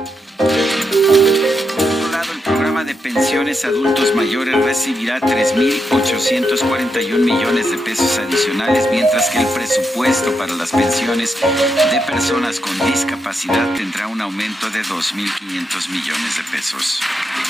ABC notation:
X:1
M:4/4
L:1/16
Q:1/4=174
K:Fm
V:1 name="Marimba"
z4 c2 B4 G2 G2 B2 | c4 B8- B2 z2 | z4 c2 B4 A2 A2 A2 | F4 A8- A2 c2 |
A4 A2 B2 c2 A4 z2 | B2 A4 A2 F4 F3 z | A4 c2 c2 e2 f2 f4 | c4 c2 A6 z4 |
B4 d2 d2 e2 f4 B2- | B2 z12 z2 |]
V:2 name="Upright piano"
z4 [B,EG]2 z6 [B,EG]2 z2 | z4 [B,EG]2 z6 [B,EG]2 z2 | z4 [CFA]2 z6 [CFA]2 z2 | z4 [CFA]2 z6 [CFA]2 z2 |
z4 [CFA]2 z6 [CFB]2 z2 | z4 [CFB]2 z6 [CFB]2 z2 | z4 [CFA]2 z6 [CFA]2 z2 | z4 [CFB]2 z6 [CFA]2 z2 |
z4 [DFB]2 z6 [DFB]2 z2 | z4 [DFB]2 z6 [DFB]2 z2 |]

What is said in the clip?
Otro lado, el programa de pensiones adultos mayores recibirá 3.841 millones de pesos adicionales, mientras que el presupuesto para las pensiones de personas con discapacidad tendrá un aumento de 2.500 millones de pesos.